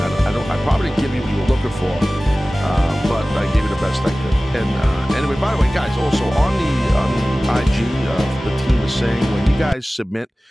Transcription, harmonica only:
Already playing: D5
2.02 D6
2.20 A5
2.36 G5
2.53 F5
2.73 G5
2.89 F5
3.06 D5
3.24 C5
3.41 D5
3.58 C5
3.77 C5
5.11 D6
5.46 C6
5.63 A5
5.79 G#5
5.97 G5
6.15 A5
6.31 D5
6.47 C5

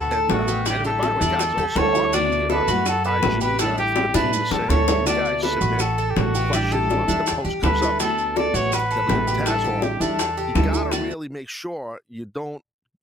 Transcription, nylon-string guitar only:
0.28 D3 A3 B3 F#4
0.47 A3 B3 F#4
0.65 D3 G3 D4 E4
1.20 G3 D4 E4
1.39 muted nylon-string guitar stroke
1.76 D3 G3 D4 E4
1.94 G3 D4 E4
2.13 D3 A3 B3 F#4
2.68 A3 B3 F#4
2.86 muted nylon-string guitar stroke
3.23 D3 A3 B3 F#4
3.42 A3 B3 F#4
3.59 D3 G3 D4 E4
4.14 G3 D4 E4
4.34 muted nylon-string guitar stroke
4.70 D3 G3 D4 E4
4.88 G3 D4 E4
5.05 D3 A3 B3 F#4
5.61 A3 B3 F#4
5.79 muted nylon-string guitar stroke
6.16 D3 A3 B3 F#4
6.35 A3 B3 F#4
6.52 D3 G3 D4 E4
7.07 G3 D4 E4
7.26 muted nylon-string guitar stroke
7.62 D3 G3 D4 E4
7.81 G3 D4 E4
7.99 D3 A3 B3 F#4
8.54 A3 B3 F#4
8.72 muted nylon-string guitar stroke
9.09 D3 A3 B3 F#4
9.28 A3 B3 F#4
9.46 D3 G3 D4 E4
10.00 G3 D4 E4
10.19 muted nylon-string guitar stroke
10.55 D3 G3 D4 E4
10.74 G3 D4 E4
10.92 D3 A3 B3 F#4

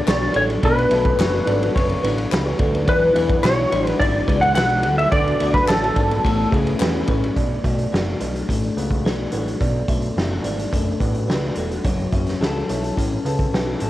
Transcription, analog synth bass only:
0.07 B1
0.35 A1
0.63 B1
0.91 B1
1.19 F#1
1.47 G#1
1.76 F#1
2.04 A1
2.32 C#2
2.60 D2
2.88 E2
3.16 E2
3.44 B1
3.72 A1
4.01 G#1
4.28 C#2
4.57 B1
4.84 D2
5.12 D2
5.41 D2
5.69 A1
5.96 G#1
6.25 A1
6.52 C#2
6.80 E2
7.09 A1
7.37 B1
7.65 B1
7.93 F#1
8.21 B1
8.49 A1
8.77 C#2
9.05 B1
9.33 A1
9.61 B1
9.88 B1
10.17 F#1
10.45 G#1
10.73 F#1
11.01 A1
11.29 C#2
11.57 E1
11.85 F#1
12.13 F#1
12.41 C#2
12.69 B1
12.98 A1
13.25 C#2
13.53 B1
13.82 A1

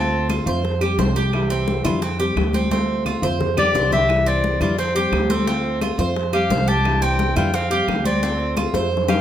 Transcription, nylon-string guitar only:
Already playing: D3 A3 C4 F4
0.46 A3 C4 F4
0.64 muted nylon-string guitar stroke
0.81 G3 C4 G4
0.98 F3 G3 C4 G4
1.33 C3 E3 G3 D4 E4
1.84 E3 G3 D4 E4
2.03 muted nylon-string guitar stroke
2.19 G3 C4 G4
2.36 F3 G3 C4 G4
2.71 D3 A3 C4 F4
3.22 A3 C4 F4
3.40 muted nylon-string guitar stroke
3.57 G3 C4 G4
3.74 F3 G3 C4 G4
4.08 C3 E3 G3 D4 E4
4.60 E3 G3 D4 E4
4.78 muted nylon-string guitar stroke
4.95 G3 C4 G4
5.12 F3 G3 C4 G4
5.47 D3 A3 C4 F4
5.99 A3 C4 F4
6.16 muted nylon-string guitar stroke
6.33 G3 C4 G4
6.50 F3 G3 C4 G4
6.84 C3 E3 G3 D4 E4
7.36 E3 G3 D4 E4
7.53 muted nylon-string guitar stroke
7.70 G3 C4 G4
7.88 F3 G3 C4 G4
8.22 D3 A3 C4 F4
8.74 A3 C4 F4
8.91 muted nylon-string guitar stroke
9.08 G3 C4 G4

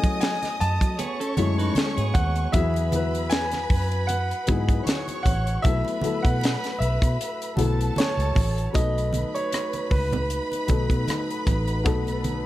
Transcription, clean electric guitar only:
0.99 B3 G#4
1.20 C#4 A4
1.38 E4 C#5
1.58 D#4 B4
1.77 C#4 A4
1.97 B3 G#4

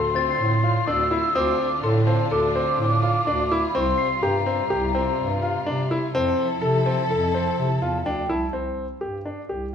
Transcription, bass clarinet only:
Already playing: D2
0.40 A2
0.87 D2
1.36 D2
1.83 A2
2.31 D2
2.79 A2
3.27 D2
3.75 C2
4.23 G2
4.70 C2
5.19 G2
5.66 C3
6.15 F2
6.62 C3
7.09 F2
7.58 C3
7.82 E2
8.05 D2
8.29 C2
8.53 C2
9.01 G2
9.49 C2

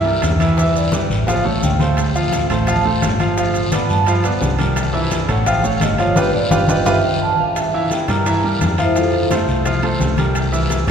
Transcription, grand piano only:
0.05 G3 G4 A#4
0.40 E3 E4 E5
0.58 E3 E4 E5
0.92 G3 G4 B4
1.28 F3 F4 F5
1.45 A3 A4 C#5
1.80 A3 A4 C5
2.15 F3 F4 F5
2.50 A3 A4 C5
2.68 F3 F4 F5
2.85 A3 A4 C5
3.20 F3 F4 F5
3.38 F3 F4 F5
3.73 B3 B4 D5
4.07 F3 F4 F5
4.24 B3 B4 D5
4.58 G3 G4 A#4
4.93 E3 E4 E5
5.28 A3 A4 C#5
5.46 F3 F4 F5
5.64 A3 A4 C#5
5.99 F3 F4 F5
6.17 F4 G4 B4
6.51 F4 G4 B4
6.69 F4 G4 B4
6.86 F4 G4 B4
7.74 E3 E4 E5
8.09 G3 G4 A#4
8.27 E3 E4 E5
8.44 G3 G4 A#4
8.78 F3 F4 F5
8.96 F3 F4 F5
9.31 A3 A4 C5
9.65 F3 F4 F5
9.83 A3 A4 C5
10.18 G3 G4 A#4
10.52 E3 E4 E5
10.87 G3 G4 A#4

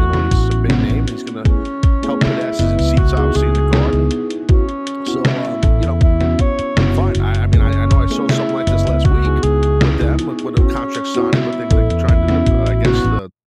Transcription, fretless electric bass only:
Already playing: E2
0.31 A1
0.89 A1
2.59 F#1
2.79 C#2
3.35 C#2
3.93 C#2
5.63 A1
5.83 E2
6.59 muted fretless electric bass stroke
6.77 F#1
7.15 F#1
8.67 F#1
8.87 C#2
9.43 C#2
10.01 C#2
11.71 A1
11.90 E2
12.46 A1
13.04 A1

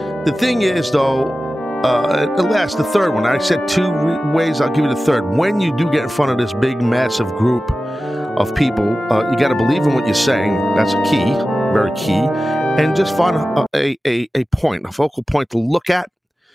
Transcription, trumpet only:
Already playing: B4
0.38 D5
0.97 C5
1.55 G4
2.42 A#4
2.71 C5
3.30 D5
3.89 F#4
4.47 G4
5.06 A#4
5.65 D5
6.24 D#5
6.83 C5
7.71 D#5
8.00 F#5
8.57 F5
9.44 A5
9.73 A#5
10.31 A#5
11.45 A5
12.03 G5
13.21 A5

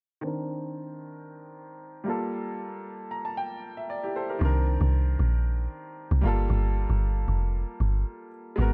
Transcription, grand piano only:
0.21 D#3 C4 D4
0.27 A#4
2.04 G3 A#3 F4
2.10 A4
3.11 A#5
3.25 A5
3.37 G5
3.77 E5
3.90 D5
4.03 E4 G4
4.16 A4 C5
4.29 G4 A#4
4.39 D#3 C4 D4
4.45 A#4
6.21 G3 A#3 F4
6.27 A4
8.56 G#3 B3 F#4
8.62 A#4

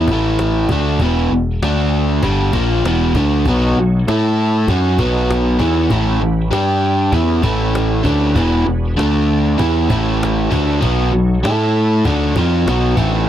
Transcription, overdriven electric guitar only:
0.11 A2 E3 A3
0.71 D3 A3 D4
1.01 E2 B2 E3
1.32 E2 B2
1.62 D3 A3 D4
2.22 G2 D3 G3
2.53 A#2 F3 A#3
2.85 E2 B2 E3
3.16 D3 A3 D4
3.48 B2 F#3 B3
3.79 B2 F#3
4.08 A3 E4 A4
4.69 F#3 C#4 F#4
4.99 B2 F#3 B3
5.59 E3 B3 E4
5.91 A2 E3 A3
6.21 A2 E3
6.51 G3 D4 G4
7.12 E3 B3 E4
7.42 A2 E3 A3
8.03 D3 A3 D4
8.35 E2 B2 E3
8.65 E2 B2
8.97 D3 A3 D4
9.58 E3 B3 E4
9.89 A2 E3 A3
10.50 D3 A3 D4
10.80 B2 F#3 B3
11.12 B2 F#3
11.43 A3 E4 A4
12.05 D3 A3 D4
12.37 F3 C4 F4
12.68 B2 F#3 B3
12.97 A2 E3 A3

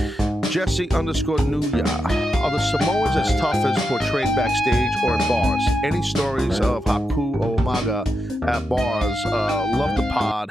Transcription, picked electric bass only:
0.19 G#2
0.67 G#1
0.91 G1
1.14 G#1
1.38 G#1
1.73 D#2
2.10 G#2
2.57 G#1
3.05 C2
3.17 G#2
3.53 G#2
4.00 G#1
4.24 G1
4.49 G#1
4.72 G#1
5.08 D#2
5.43 G#2
5.91 G#1
6.38 C2
6.50 G#2
6.86 G#2
7.34 G#1
7.58 G1
7.81 G#1
8.06 G#1
8.42 D#2
8.78 G#2
9.25 G#1
9.73 C2
9.85 G#2
10.20 G#2

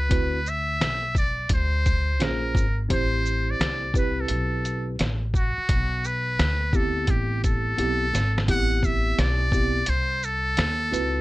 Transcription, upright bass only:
0.11 D2
0.81 B1
1.50 D2
2.20 A#1
2.55 G#1
2.90 A1
3.60 C2
4.30 B1
5.00 A1
5.58 muted upright bass stroke
5.69 B1
6.39 D2
7.08 A1
7.78 B1
8.13 G#1
8.48 A1
9.18 B1
9.88 C2
10.58 D#2
10.93 C#2

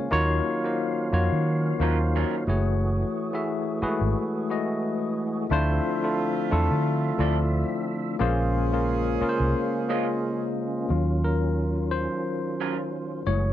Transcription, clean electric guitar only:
1.82 F#3 C#4 F4 A#4
2.16 F#3 C#4 F4 A#4
7.20 F3 C4 E4 A4
9.90 G#3 C#4 F4 C5
12.61 F#3 C#4 F4 A#4

